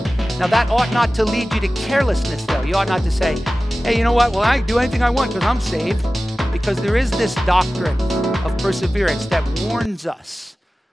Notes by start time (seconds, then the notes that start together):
0.05 B1, kick, snare, closed hi-hat, tambourine
0.18 B2 F#3 A3 C#4 E4, snare, closed hi-hat, tambourine
0.29 B2, open hi-hat, tambourine
0.43 snare, closed hi-hat, tambourine
0.54 B1 F#3 A3 C#4 E4, kick, snare, clap, closed hi-hat, tambourine
0.68 closed hi-hat, tambourine
0.78 B2, snare, open hi-hat, tambourine
0.92 G#3 B3 C#4 E4, snare, closed hi-hat, tambourine
1.03 A1, kick, closed hi-hat, tambourine
1.17 closed hi-hat, tambourine
1.27 A2 G#3 B3 C#4 E4, open hi-hat, tambourine
1.41 closed hi-hat, tambourine
1.51 A1, kick, clap, closed hi-hat, tambourine
1.65 G#3 B3 C#4 F#4, closed hi-hat, tambourine
1.76 A2, open hi-hat, tambourine
1.89 G#3 B3 C#4 E4, closed hi-hat, tambourine
2.00 A1, kick, cross-stick, closed hi-hat, tambourine
2.13 A2 G#3 B3 C#4 E4, closed hi-hat, tambourine
2.25 A2, open hi-hat, tambourine
2.38 closed hi-hat, tambourine
2.48 A1 G#3 B3 C#4 E4, kick, clap, closed hi-hat, tambourine
2.63 cross-stick, closed hi-hat
2.73 A2, open hi-hat, tambourine
2.87 G#3 B3 D4 F#4, cross-stick, closed hi-hat, tambourine
2.98 E2, kick, closed hi-hat, tambourine
3.12 closed hi-hat, tambourine
3.22 E1 G#3 B3 D4 F#4, cross-stick, open hi-hat, tambourine
3.36 closed hi-hat, tambourine
3.47 E2, kick, clap, closed hi-hat, tambourine
3.60 G#3 B3 D4 G#4, closed hi-hat, tambourine
3.71 E1, open hi-hat, tambourine
3.84 G#3 B3 D4 F#4, closed hi-hat, tambourine
3.95 E2, kick, closed hi-hat, tambourine
4.08 E1 G#3 B3 D4 F#4, closed hi-hat, tambourine
4.20 E1, open hi-hat, tambourine
4.34 closed hi-hat, tambourine
4.44 E2 G#3 B3 D4 F#4, kick, clap, closed hi-hat, tambourine
4.58 cross-stick, closed hi-hat
4.68 E1, open hi-hat, tambourine
4.82 G#3 B3 C#4 E4, closed hi-hat, tambourine
4.93 A1, kick, closed hi-hat, tambourine
5.07 closed hi-hat, tambourine
5.17 A2 G#3 B3 C#4 E4, open hi-hat, tambourine
5.31 closed hi-hat, tambourine
5.42 A1, kick, clap, closed hi-hat, tambourine
5.55 G#3 B3 C#4 F#4, closed hi-hat, tambourine
5.66 A2, open hi-hat, tambourine
5.79 G#3 B3 C#4 E4, closed hi-hat, tambourine
5.90 A1, kick, cross-stick, closed hi-hat, tambourine
6.04 A2 G#3 B3 C#4 E4, closed hi-hat, tambourine
6.15 A2, open hi-hat, tambourine
6.28 closed hi-hat, tambourine
6.39 A1 G#3 B3 C#4 E4, kick, clap, closed hi-hat, tambourine
6.53 cross-stick, closed hi-hat
6.63 B2, open hi-hat, tambourine
6.77 F#3 A3 C#4 E4, cross-stick, closed hi-hat, tambourine
6.88 B1, kick, closed hi-hat, tambourine
7.02 closed hi-hat, tambourine
7.12 B2 F#3 A3 C#4 E4, cross-stick, open hi-hat, tambourine
7.26 closed hi-hat, tambourine
7.37 B1, kick, clap, closed hi-hat, tambourine
7.50 F#3 A3 C#4 F#4, closed hi-hat, tambourine
7.61 B2, open hi-hat, tambourine
7.74 F#3 A3 C#4 E4, closed hi-hat, tambourine
7.86 B1, kick, clap, closed hi-hat, tambourine
7.99 B2 F#3 A3 C#4 E4, open hi-hat, tambourine
8.10 B2 F#3 A3 C#4 E4, open hi-hat, tambourine
8.23 F#3 A3 C#4 E4, closed hi-hat, tambourine
8.34 B1, kick, clap, closed hi-hat, tambourine
8.48 F#3 A3 C#4 E4, cross-stick, closed hi-hat
8.59 B2, open hi-hat, tambourine
8.73 closed hi-hat, tambourine
8.83 A1, kick, closed hi-hat, tambourine
8.97 closed hi-hat, tambourine
9.07 A2 G#3 B3 C#4 E4, open hi-hat, tambourine
9.21 closed hi-hat, tambourine
9.32 A1, kick, clap, closed hi-hat, tambourine
9.45 G#3 B3 C#4 F#4, closed hi-hat, tambourine
9.56 A2, open hi-hat, tambourine
9.69 G#3 B3 C#4 E4, closed hi-hat, tambourine
9.81 A1, kick, cross-stick, closed hi-hat, tambourine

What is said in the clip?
Now, that ought not to lead you to carelessness, though. You ought not to say, hey, you know what? Well, I can do anything I want because I'm saved. Because there is this doctrine of perseverance that warns us